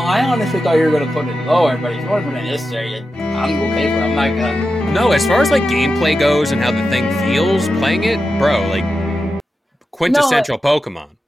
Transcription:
0.00 2.90 B2 medium
0.00 1.36 E3 medium
0.00 2.66 B3 medium
0.00 1.29 B4 medium
1.32 2.95 D#3 medium
1.32 2.91 B4 medium
3.15 6.39 E2 medium
3.15 3.61 G3 medium
3.15 3.94 G3 medium
3.15 4.35 E4 medium
3.59 4.83 A3 medium
3.97 5.57 A3 medium
4.40 4.63 F#4 medium
4.62 4.82 A4 medium
4.80 5.23 G3 medium
4.80 6.04 G4 medium
5.21 5.63 A3 medium
5.62 6.01 G3 medium
5.62 6.03 B3 medium
6.02 6.43 G3 medium
6.02 6.41 G3 medium
6.02 6.42 E4 medium
6.41 8.03 F#2 medium
6.41 6.84 A3 medium
6.41 7.63 C#4 medium
6.82 8.00 F#3 medium
6.82 7.23 G#3 medium
7.22 8.01 A3 medium
7.62 8.02 D#4 medium
7.99 9.40 E2 medium
7.99 8.42 G3 medium
7.99 8.80 G3 medium
7.99 9.22 E4 medium
8.41 8.82 A3 medium
8.81 9.40 G3 medium
8.81 9.23 G3 medium
9.22 9.40 F#3 medium

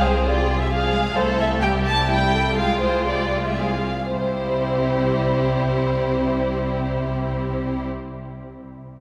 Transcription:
0.00 1.13 C2 soft
0.00 0.26 G#3 soft
0.00 0.26 G#4 medium
0.00 0.71 G#4 soft
0.05 0.27 C5 medium
0.27 0.71 G3 soft
0.27 0.70 F4 medium
0.27 0.61 D5 medium
0.61 0.72 E5 medium
0.71 0.94 F3 medium
0.71 1.16 G#4 medium
0.71 1.16 G#4 soft
0.71 1.16 F5 medium
0.94 1.17 G#3 soft
1.16 3.85 C2 medium
1.16 1.63 A3 soft
1.16 1.61 E4 soft
1.16 1.62 A4 medium
1.16 1.40 C5 medium
1.40 1.48 E5 medium
1.62 2.57 G3 soft
1.62 2.08 E4 soft
1.62 2.09 G4 medium
1.62 1.70 G5 medium
1.86 2.09 A5 medium
2.09 2.57 E4 soft
2.09 2.34 G4 soft
2.09 2.57 G5 medium
2.34 2.57 A4 medium
2.56 3.58 G#3 soft
2.56 3.56 F4 medium
2.56 3.07 G#4 soft
2.56 2.81 F5 medium
2.82 3.06 C5 medium
3.07 3.59 G4 soft
3.07 3.45 D5 soft
3.46 3.59 E5 soft
3.58 3.67 G#3 soft
3.58 3.89 F4 soft
3.58 3.85 G#4 soft
3.58 4.13 F5 soft
4.11 7.85 C2 soft
4.11 7.85 C3 soft
4.11 7.86 G3 soft
4.11 7.86 C4 soft
4.11 7.86 E4 soft
4.11 7.86 G4 soft
4.11 7.85 C5 medium

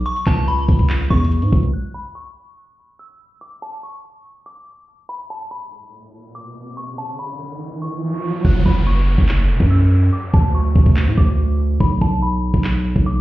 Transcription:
0.06 0.24 C#6 medium
0.06 closed hi-hat medium
0.16 closed hi-hat medium
0.27 0.67 C#2 loud
0.27 0.45 A5 medium
0.27 kick loud
0.27 clap medium
0.27 closed hi-hat medium
0.37 closed hi-hat medium
0.48 1.07 B5 medium
0.48 closed hi-hat medium
0.59 closed hi-hat medium
0.68 1.09 C#2 loud
0.68 kick loud
0.68 open hi-hat medium
0.79 kick loud
0.90 clap loud
0.90 closed hi-hat medium
1.00 closed hi-hat medium
1.10 1.43 E2 loud
1.10 1.70 C#6 medium
1.10 kick medium
1.10 closed hi-hat medium
1.17 closed hi-hat medium
1.24 closed hi-hat medium
1.32 closed hi-hat medium
1.42 1.52 G#2 loud
1.42 closed hi-hat medium
1.52 1.73 C#2 loud
1.52 kick loud
1.52 closed hi-hat medium
1.63 closed hi-hat soft
1.73 1.91 F#6 loud
1.94 2.12 B5 medium
2.15 2.95 C#6 medium
2.99 3.39 E6 medium
3.41 3.59 D6 medium
3.62 3.80 A5 medium
3.83 4.42 C#6 medium
4.46 5.05 D6 medium
5.09 5.27 B5 medium
5.09 riser medium
5.30 5.48 A5 medium
5.51 6.31 B5 medium
6.35 6.74 D6 medium
6.77 6.95 C#6 medium
6.98 7.16 A5 medium
7.19 7.78 B5 medium
7.82 8.41 C#6 medium
8.45 8.65 F#1 loud
8.45 8.63 F#6 loud
8.45 kick loud
8.45 crash medium
8.45 downlifter medium
8.66 9.16 F#1 loud
8.66 8.84 B5 medium
8.66 kick medium
8.87 9.67 C#6 medium
9.18 9.51 F#1 loud
9.18 kick loud
9.29 clap loud
9.50 9.60 E1 loud
9.60 10.11 F#2 loud
9.60 kick loud
9.71 10.10 E6 medium
10.13 10.31 D6 medium
10.34 10.74 D2 loud
10.34 10.52 A5 medium
10.34 kick medium
10.55 11.14 C#6 medium
10.76 10.86 D2 loud
10.76 kick loud
10.86 11.09 D2 loud
10.86 kick medium
10.97 clap loud
11.07 11.17 A2 loud
11.17 11.78 D2 loud
11.17 11.77 D6 medium
11.17 kick medium
11.80 12.01 B1 loud
11.80 11.98 B5 medium
11.80 kick loud
12.01 12.52 B1 loud
12.01 12.19 A5 medium
12.01 kick loud
12.22 13.02 B5 medium
12.54 12.94 B1 loud
12.54 kick medium
12.64 clap loud
12.96 13.21 B1 loud
12.96 kick medium
13.06 13.21 D6 medium

